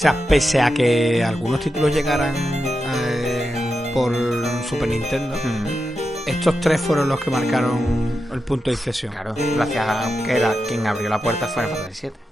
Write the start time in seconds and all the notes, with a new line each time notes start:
0.00 F3 A4
0.28 D#3 C5
0.57 D3
0.85 D#3
1.15 F3
1.45 G3
1.74 D3 F5
1.92 D5
2.05 D#3 D#5
2.21 C5
2.34 F3 D5
2.53 F5
2.64 C3 D#5
2.81 C5
2.92 D3 D5
3.23 C3 D#5
3.39 F5
3.54 A#2 G5
3.71 D#5
3.84 F5
4.14 F5
4.31 D#5
4.43 B2 D5
4.72 D3
4.90 C5
5.01 C3 D#5
5.32 C3 D5
5.65 D#3 C5
5.96 G3 A#4
6.15 D5
6.29 F3 C5
6.64 A#4
6.83 G4
6.99 A4
7.17 C5
7.32 A#2 A#3 D4 A#4
9.36 D3 D4 F4 A#4
9.69 C3 C5
9.89 D#5
10.00 A#2 D5
10.19 A#4
10.32 A2 F#4 A4 C5
10.51 D#5
10.64 D5
10.95 D#5
11.24 F3 F4 A4 C5
11.41 D#5
11.56 D#3 F5
11.75 D5